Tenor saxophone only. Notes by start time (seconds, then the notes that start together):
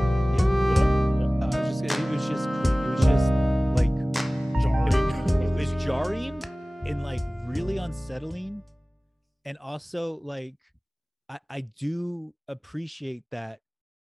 Already playing: G4
0.40 G4
1.53 D#4
1.92 C4
3.04 D#4
4.94 G4
5.30 D#4
6.43 F4
7.58 D4